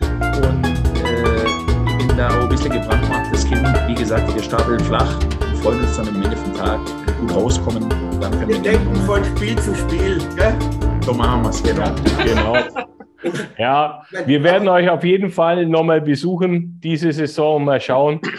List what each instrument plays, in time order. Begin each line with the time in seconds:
Already playing: steel pan G5
0.00 upright bass A#1, steel pan D4 F4 A#4, kick, cross-stick, closed hi-hat, cowbell
0.21 steel pan D4 F4 A4 F5, closed hi-hat
0.33 cross-stick, closed hi-hat
0.43 upright bass E2, kick, closed hi-hat, cowbell
0.63 steel pan B3 E4 G#4 G#5, cross-stick, closed hi-hat
0.75 upright bass B1, closed hi-hat
0.85 steel pan B3 E4 G#4, kick, closed hi-hat, cowbell
0.95 upright bass E2, steel pan B3 E4 G#4, cross-stick
1.05 steel pan B3 E4 F#4 B5, closed hi-hat
1.16 closed hi-hat
1.24 steel pan D6, kick, closed hi-hat, cowbell
1.37 steel pan B3 E4 G#4, cross-stick
1.46 upright bass E2, steel pan B3 E4 G#4 C#6, closed hi-hat
1.59 closed hi-hat
1.67 upright bass A#1, steel pan B3 E4 G#4, kick, cross-stick, closed hi-hat, cowbell
1.87 steel pan B3 E4 G#4 B5, closed hi-hat
1.99 cross-stick, closed hi-hat
2.09 upright bass A1, kick, closed hi-hat, cowbell
2.29 steel pan D4 E4 A4 D5, cross-stick, closed hi-hat
2.41 upright bass E2, closed hi-hat
2.50 steel pan D4 E4 A4, kick, closed hi-hat, cowbell
2.61 upright bass A1, steel pan D4 E4 A4, cross-stick
2.70 steel pan D4 E4 A4 E5, closed hi-hat
2.82 closed hi-hat
2.91 upright bass A1, steel pan G5, kick, closed hi-hat, cowbell
3.01 steel pan C#4 E4 A4, cross-stick
3.11 upright bass A1, steel pan C#4 E4 G4 A5, closed hi-hat
3.24 closed hi-hat
3.32 upright bass C#2, steel pan C#4 E4 A4, kick, cross-stick, closed hi-hat, cowbell
3.52 steel pan C#4 E4 A4 G5, closed hi-hat
3.64 steel pan F5, cross-stick, closed hi-hat
3.74 upright bass D2, steel pan E5, kick, closed hi-hat, cowbell
3.95 steel pan D4 F4 A4, cross-stick, closed hi-hat
4.07 upright bass A1, closed hi-hat
4.16 steel pan D4 F4 A4 E5, kick, closed hi-hat, cowbell
4.28 upright bass D2, steel pan D4 F4 A4, cross-stick
4.37 steel pan D4 F4 C5, closed hi-hat
4.49 closed hi-hat
4.58 steel pan D5, kick, snare, cowbell
4.65 steel pan D4 F4 D5
4.70 steel pan G4 D5
4.79 upright bass A1, steel pan D4 F4 A4 D5, high tom
4.90 steel pan D5
4.96 upright bass C2, steel pan D5, kick, mid tom
5.00 steel pan D4 F4 A4, cowbell
5.04 steel pan D5
5.10 mid tom
5.20 upright bass D2, steel pan D4 F4 G4, floor tom
5.31 floor tom
5.41 upright bass D2, horn section G4, kick, closed hi-hat, cowbell
5.53 steel pan D4 F4 A4
5.61 steel pan D4 F4 G4, horn section A4, cross-stick, closed hi-hat
5.72 closed hi-hat
5.82 upright bass D2, steel pan D4 F4 A4, kick, closed hi-hat, cowbell
6.03 upright bass D3, horn section A4, cross-stick, closed hi-hat
6.14 steel pan D4 F4 A4, closed hi-hat
6.23 horn section F4, kick, closed hi-hat, cowbell
6.36 steel pan D4 F4 A4
6.44 upright bass D2, steel pan D4 F4 A4, closed hi-hat
6.55 horn section F4, cross-stick, closed hi-hat
6.65 steel pan D4 F4 A4, kick, closed hi-hat, cowbell
6.77 upright bass D3
6.86 steel pan D4 F4 A4, cross-stick, closed hi-hat
6.97 closed hi-hat
7.07 upright bass F2, kick, closed hi-hat, cowbell
7.18 steel pan C4 F4 A4
7.28 steel pan C4 F4 A4, cross-stick, closed hi-hat
7.39 closed hi-hat
7.49 upright bass F2, steel pan C4 F4 A4, kick, closed hi-hat, cowbell
7.69 upright bass F3, cross-stick, closed hi-hat
7.81 steel pan C4 F4 C5, closed hi-hat
7.91 kick, closed hi-hat, cowbell
8.01 steel pan C4 F4 A4
8.11 upright bass F2, steel pan C4 F4 G4, closed hi-hat
8.22 cross-stick, closed hi-hat
8.32 steel pan C4 F4 A4, kick, closed hi-hat, cowbell
8.44 upright bass F3
8.52 steel pan C4 F4 A4, cross-stick, closed hi-hat
8.64 closed hi-hat
8.74 upright bass A#1, kick, closed hi-hat, cowbell
8.85 steel pan D4 F4 A#4
8.94 steel pan D4 F4 G4, cross-stick, closed hi-hat
9.05 closed hi-hat
9.15 upright bass A#1, steel pan D4 F4 A#4, kick, closed hi-hat, cowbell
9.36 upright bass A#2, cross-stick, closed hi-hat
9.47 steel pan D4 F4 A#4, closed hi-hat
9.57 kick, closed hi-hat, cowbell
9.67 steel pan D4 F4 A#4
9.77 upright bass A#1, steel pan D4 F4 C5, closed hi-hat
9.89 cross-stick, closed hi-hat
9.97 steel pan D4 F4 A#4, kick, closed hi-hat, cowbell
10.09 upright bass E2
10.19 steel pan D4 F4 A#4, cross-stick, closed hi-hat
10.30 closed hi-hat
10.40 upright bass A1, kick, closed hi-hat, cowbell
10.50 steel pan D4 E4 A4
10.60 steel pan D4 E4 A4, cross-stick, closed hi-hat
10.71 closed hi-hat
10.81 upright bass A1, steel pan D4 E4 A4, kick, closed hi-hat, cowbell
11.02 upright bass A2, cross-stick, closed hi-hat
11.12 steel pan D4 E4 A4, closed hi-hat
11.22 upright bass A1, kick, closed hi-hat, cowbell
11.34 steel pan C#4 E4 A4
11.43 upright bass G1, steel pan C#4 E4 A4, closed hi-hat
11.54 cross-stick, closed hi-hat
11.64 upright bass A1, steel pan C#4 E4 A4, kick, snare, cowbell
11.76 high tom
11.85 upright bass C#2, steel pan C#4 E4 G4, mid tom
11.96 floor tom
12.06 upright bass D2, steel pan D4 F4 A4, horn section F4, kick, snare, cowbell
12.26 upright bass D2, steel pan D4 F4 A4, horn section F4, kick, crash, cowbell